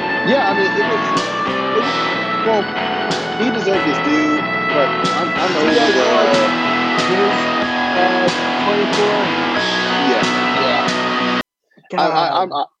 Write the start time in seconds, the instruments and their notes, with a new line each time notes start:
Already playing: fingered electric bass E1, overdriven electric guitar F#2 C#3 F#3, clean electric guitar E3 A3 C#4, ambient pad E3 E4 F#4 A4, felt piano C#5
0.02 lead electric guitar A5
0.09 lead electric guitar A5
0.16 fingered electric bass E1, overdriven electric guitar F#2 C#3, clean electric guitar A3, felt piano C#5, lead electric guitar A5, ride
0.25 lead electric guitar A5
0.32 lead electric guitar A5
0.41 lead electric guitar A5
0.48 fingered electric bass B1, overdriven electric guitar F#2 C#3, clean electric guitar E3, lead electric guitar A5, ride
0.55 lead electric guitar A5
0.63 lead electric guitar A5
0.71 lead electric guitar A5
0.78 overdriven electric guitar F#2 C#3, felt piano E5, lead electric guitar A5
0.82 fingered electric bass E1, overdriven electric guitar F#3, clean electric guitar A3, lead electric guitar C#5
1.13 fingered electric bass B1, overdriven electric guitar F#2 C#3, felt piano B4, lead electric guitar D5, snare, ride
1.24 lead electric guitar D5
1.32 lead electric guitar D5
1.39 lead electric guitar D5
1.46 fingered electric bass C2, overdriven electric guitar C3 G3 C4, clean electric guitar C3, lead electric guitar D5, kick
1.53 lead electric guitar D5
1.61 lead electric guitar D5
1.68 lead electric guitar D5
1.76 overdriven electric guitar F#2 C#3 F#3, clean electric guitar E3, felt piano C#5, lead electric guitar D5
1.80 fingered electric bass E1, ambient pad E3 C#4 G#4 A4, lead electric guitar E5, crash
1.92 lead electric guitar E5
1.99 lead electric guitar E5
2.07 felt piano C#5, lead electric guitar E5
2.12 fingered electric bass B1, overdriven electric guitar F#2 C#3, clean electric guitar A3, lead electric guitar E5
2.23 lead electric guitar E5
2.32 lead electric guitar E5
2.40 overdriven electric guitar F#2 C#3, clean electric guitar E3, lead electric guitar E5
2.45 fingered electric bass E1, lead electric guitar F#5
2.54 lead electric guitar F#5
2.62 lead electric guitar F#5
2.69 lead electric guitar F#5
2.76 fingered electric bass E1, overdriven electric guitar F#2 C#3 F#3, clean electric guitar A3, felt piano E5, lead electric guitar F#5
2.87 lead electric guitar F#5
2.94 lead electric guitar F#5
3.02 lead electric guitar F#5
3.08 fingered electric bass E1, overdriven electric guitar F#2 C#3, clean electric guitar C#4, felt piano B4, lead electric guitar F#5, snare
3.18 lead electric guitar F#5
3.26 lead electric guitar F#5
3.33 lead electric guitar F#5
3.40 overdriven electric guitar F#2 C#3, clean electric guitar A3, lead electric guitar F#5
3.48 lead electric guitar F#5
3.55 lead electric guitar F#5
3.62 lead electric guitar F#5
3.69 clean electric guitar E3, lead electric guitar F#5
3.73 fingered electric bass E1, overdriven electric guitar F#2 C#3 F#3, felt piano C#5, lead electric guitar E5, kick
3.85 lead electric guitar E5
3.91 lead electric guitar E5
3.99 lead electric guitar E5
4.05 fingered electric bass E1, overdriven electric guitar F#2 C#3, clean electric guitar A3, felt piano C#5, lead electric guitar E5
4.15 lead electric guitar E5
4.22 lead electric guitar E5
4.31 lead electric guitar E5
4.36 fingered electric bass B1, overdriven electric guitar F#2 C#3, clean electric guitar E3, lead electric guitar E5
4.46 lead electric guitar E5
4.55 lead electric guitar E5
4.62 lead electric guitar E5
4.69 fingered electric bass E1, overdriven electric guitar F#2 C#3 F#3, clean electric guitar A3, felt piano E5, lead electric guitar E5
4.78 lead electric guitar E5
4.87 lead electric guitar E5
4.93 lead electric guitar E5
5.02 fingered electric bass B1, overdriven electric guitar F#2 C#3, clean electric guitar C#4, felt piano B4, lead electric guitar E5, snare
5.10 lead electric guitar E5
5.17 lead electric guitar E5
5.26 lead electric guitar E5
5.35 fingered electric bass C#2, clean electric guitar C#3, overdriven electric guitar C#3 G#3 C#4, kick, crash
5.66 fingered electric bass E1, overdriven electric guitar E2 B2 E3, clean electric guitar E3, felt piano D#5, lead electric guitar G#5, kick, crash
5.99 overdriven electric guitar E2 B2 E3, lead electric guitar F#5, felt piano D#6
6.32 fingered electric bass E1, overdriven electric guitar E2 B2 E3, clean electric guitar B3, lead electric guitar E5, snare, ride
6.39 lead electric guitar E5
6.47 lead electric guitar E5
6.54 lead electric guitar E5
6.62 fingered electric bass E1, clean electric guitar G#3, lead electric guitar E5, felt piano E5
6.66 overdriven electric guitar E2 B2 E3, lead electric guitar E5
6.77 lead electric guitar E5
6.85 lead electric guitar E5
6.92 felt piano B4, lead electric guitar D#5 E5
6.97 fingered electric bass E1, overdriven electric guitar E2 B2 E3, clean electric guitar B3, snare, ride
7.03 lead electric guitar D#5
7.10 lead electric guitar D#5
7.18 lead electric guitar D#5
7.25 lead electric guitar D#5, ride
7.30 fingered electric bass E1, overdriven electric guitar E2 B2 E3, lead electric guitar D#5
7.40 lead electric guitar D#5
7.48 lead electric guitar D#5
7.55 lead electric guitar D#5
7.61 fingered electric bass E1, overdriven electric guitar E2 B2 E3, clean electric guitar E3, felt piano D#5, lead electric guitar G#5, kick, ride
7.70 lead electric guitar G#5
7.77 lead electric guitar G#5
7.86 lead electric guitar G#5
7.92 overdriven electric guitar E2 B2 E3, felt piano D#5, lead electric guitar G#5
8.00 lead electric guitar G#5
8.08 lead electric guitar G#5
8.15 lead electric guitar G#5
8.27 fingered electric bass E1, overdriven electric guitar E2 B2 E3, clean electric guitar B3, snare, ride
8.58 fingered electric bass E1, overdriven electric guitar E2 B2 E3, clean electric guitar G#3, felt piano E5
8.90 fingered electric bass C#2, overdriven electric guitar E2 B2 E3, clean electric guitar B3, felt piano B4, snare, ride
9.22 fingered electric bass G#1, overdriven electric guitar E2 B2 E3, clean electric guitar D#4
9.55 fingered electric bass B1, overdriven electric guitar B2 F#3 B3, clean electric guitar B2, felt piano D#5, lead electric guitar G#5, kick, crash
9.87 overdriven electric guitar B2 F#3, lead electric guitar F#5, felt piano D#6
9.91 overdriven electric guitar B3
10.19 fingered electric bass B1, overdriven electric guitar B2 F#3 B3, clean electric guitar B3, lead electric guitar E5, snare, ride
10.26 lead electric guitar E5
10.35 lead electric guitar E5
10.42 lead electric guitar E5
10.50 overdriven electric guitar B2 F#3 B3, lead electric guitar E5, felt piano E5
10.54 fingered electric bass B1, clean electric guitar F#3, lead electric guitar E5
10.64 lead electric guitar E5
10.72 lead electric guitar E5
10.80 lead electric guitar E5
10.85 fingered electric bass B1, overdriven electric guitar B2 F#3 B3, clean electric guitar B3, felt piano B4, lead electric guitar D#5, snare, ride
10.92 lead electric guitar D#5
11.00 lead electric guitar D#5
11.08 lead electric guitar D#5
11.16 overdriven electric guitar B2 F#3 B3, lead electric guitar D#5, ride
11.20 fingered electric bass B1, lead electric guitar D#5
11.31 lead electric guitar D#5
11.37 lead electric guitar D#5